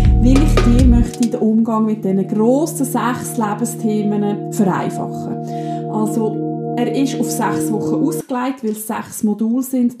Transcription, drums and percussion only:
0.05 kick
0.36 snare, closed hi-hat
0.57 snare
0.79 kick, closed hi-hat
1.14 closed hi-hat
1.23 closed hi-hat

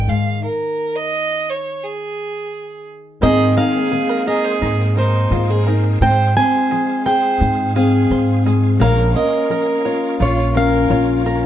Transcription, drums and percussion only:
0.08 shaker
3.23 shaker
3.58 shaker
3.92 shaker
4.27 shaker
4.46 shaker
4.62 shaker
4.97 shaker
5.32 shaker
5.67 shaker
6.02 shaker
6.38 shaker
6.72 shaker
7.06 shaker
7.23 shaker
7.41 shaker
7.76 shaker
8.11 shaker
8.47 shaker
8.81 shaker
9.16 shaker
9.51 shaker
9.86 shaker
10.04 shaker
10.22 shaker
10.56 shaker
10.92 shaker
11.25 shaker

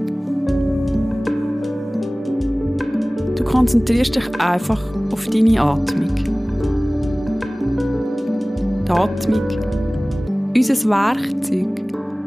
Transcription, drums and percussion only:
0.48 kick, closed hi-hat
0.86 kick, closed hi-hat
1.11 cross-stick
1.25 cross-stick, closed hi-hat
1.64 closed hi-hat
2.03 closed hi-hat
2.25 closed hi-hat
2.40 kick, closed hi-hat
2.79 cross-stick, closed hi-hat
3.02 closed hi-hat
3.18 closed hi-hat
3.40 kick, cross-stick
3.56 kick, closed hi-hat
3.94 kick, closed hi-hat
4.19 cross-stick
4.33 cross-stick, closed hi-hat
4.70 kick, closed hi-hat
5.11 closed hi-hat
5.33 closed hi-hat
5.48 kick, closed hi-hat
5.87 cross-stick, closed hi-hat
6.09 kick, closed hi-hat
6.25 kick, closed hi-hat
6.48 kick, cross-stick
6.64 kick, closed hi-hat
7.02 kick, closed hi-hat
7.27 cross-stick
7.41 cross-stick, closed hi-hat
7.80 closed hi-hat
8.18 closed hi-hat
8.41 closed hi-hat
8.56 kick, closed hi-hat
8.95 cross-stick, closed hi-hat
9.17 closed hi-hat
9.34 closed hi-hat
9.56 kick, cross-stick
9.72 kick, closed hi-hat
10.10 kick, closed hi-hat

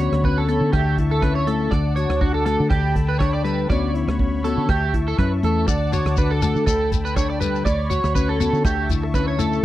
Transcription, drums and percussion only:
0.13 cross-stick
0.24 kick
0.48 closed hi-hat
0.73 kick, cross-stick
0.98 kick, closed hi-hat
1.22 kick, cross-stick
1.47 closed hi-hat
1.72 kick, cross-stick
1.97 closed hi-hat
2.10 cross-stick
2.21 kick
2.46 cross-stick, closed hi-hat
2.70 kick, cross-stick
2.96 kick, closed hi-hat
3.20 kick, cross-stick
3.45 closed hi-hat
3.70 kick, cross-stick
3.95 closed hi-hat
4.09 cross-stick
4.19 kick
4.45 closed hi-hat
4.69 kick, cross-stick
4.94 kick, closed hi-hat
5.18 kick, cross-stick
5.43 closed hi-hat
5.68 kick, cross-stick, shekere
5.93 closed hi-hat, shekere
6.06 cross-stick, shekere
6.17 kick, shekere
6.42 cross-stick, closed hi-hat, shekere
6.56 shekere
6.67 kick, cross-stick, shekere
6.92 kick, closed hi-hat, shekere
7.06 shekere
7.16 kick, cross-stick, shekere
7.41 closed hi-hat, shekere
7.55 shekere
7.66 kick, cross-stick, shekere
7.91 closed hi-hat, shekere
8.04 cross-stick, shekere
8.15 kick, shekere
8.40 closed hi-hat, shekere
8.54 shekere
8.65 kick, cross-stick, shekere
8.89 kick, closed hi-hat, shekere
9.14 kick, cross-stick, shekere
9.39 closed hi-hat, shekere
9.53 shekere

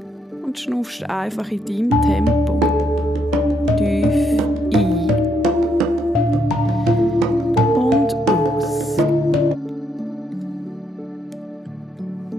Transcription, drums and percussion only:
1.91 kendang low
2.09 kendang slap
2.27 kendang slap, kendang low
2.62 kendang slap, kendang high
2.80 kendang slap
2.98 kendang slap
3.15 kendang slap
3.33 kendang high
3.50 kendang slap
3.68 kendang low
3.86 kendang slap
4.04 kendang slap, kendang low
4.39 kendang high
4.56 kendang slap
4.74 kendang high, kendang low
4.92 kendang slap
5.09 kendang slap, kendang low
5.45 kendang slap, kendang high
5.63 kendang slap
5.80 kendang slap, kendang high
5.98 kendang slap
6.33 kendang slap
6.51 kendang low
6.69 kendang slap
6.87 kendang slap, kendang low
7.22 kendang high
7.40 kendang slap
7.57 kendang low
7.75 kendang slap
7.92 kendang slap, kendang low
8.27 kendang slap, kendang high
8.46 kendang slap
8.63 kendang slap
8.81 kendang slap
8.99 kendang high
9.34 kendang low
9.51 kendang slap

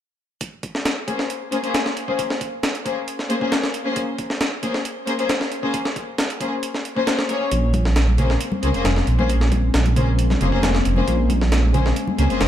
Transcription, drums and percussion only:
0.41 kick, closed hi-hat
0.63 kick, closed hi-hat
0.75 snare
0.85 snare, closed hi-hat
1.08 kick, closed hi-hat
1.19 snare
1.30 closed hi-hat
1.52 closed hi-hat
1.64 closed hi-hat
1.74 snare, closed hi-hat
1.86 snare
1.97 closed hi-hat
2.08 kick
2.19 kick, closed hi-hat
2.30 snare
2.41 kick, closed hi-hat
2.63 snare, closed hi-hat
2.75 closed hi-hat
2.86 kick, closed hi-hat
3.08 closed hi-hat
3.19 snare
3.30 closed hi-hat
3.41 kick
3.52 snare, closed hi-hat
3.63 snare
3.74 closed hi-hat
3.96 kick, closed hi-hat
4.18 kick, closed hi-hat
4.30 snare
4.41 snare, closed hi-hat
4.63 kick, closed hi-hat
4.74 snare
4.85 closed hi-hat
5.07 closed hi-hat
5.19 closed hi-hat
5.29 snare, closed hi-hat
5.41 snare
5.52 closed hi-hat
5.63 kick
5.74 kick, closed hi-hat
5.85 snare
5.96 kick, closed hi-hat
6.18 snare, closed hi-hat
6.30 closed hi-hat
6.41 kick, closed hi-hat
6.63 closed hi-hat
6.74 snare
6.85 closed hi-hat
6.97 kick
7.07 snare, closed hi-hat
7.19 snare
7.29 closed hi-hat
7.51 kick, closed hi-hat
7.73 kick, closed hi-hat, high conga
7.85 snare
7.96 snare, closed hi-hat
8.08 high conga
8.18 kick, closed hi-hat, low conga
8.30 snare
8.41 closed hi-hat
8.52 high conga
8.63 closed hi-hat
8.74 closed hi-hat
8.85 snare, closed hi-hat, high conga
8.97 snare
9.07 closed hi-hat
9.19 kick, high conga
9.29 kick, closed hi-hat
9.41 snare
9.52 kick, closed hi-hat, high conga
9.74 snare, closed hi-hat
9.86 closed hi-hat, high conga
9.96 kick, closed hi-hat, low conga
10.19 closed hi-hat
10.30 snare, high conga
10.41 closed hi-hat, low conga
10.52 kick
10.63 snare, closed hi-hat, high conga
10.75 snare
10.85 closed hi-hat
10.96 high conga
11.08 kick, closed hi-hat
11.30 kick, closed hi-hat, high conga
11.41 snare
11.52 snare, closed hi-hat
11.63 high conga
11.74 kick, closed hi-hat, low conga
11.86 snare
11.96 closed hi-hat
12.08 high conga
12.19 closed hi-hat
12.30 closed hi-hat
12.40 snare, closed hi-hat, high conga

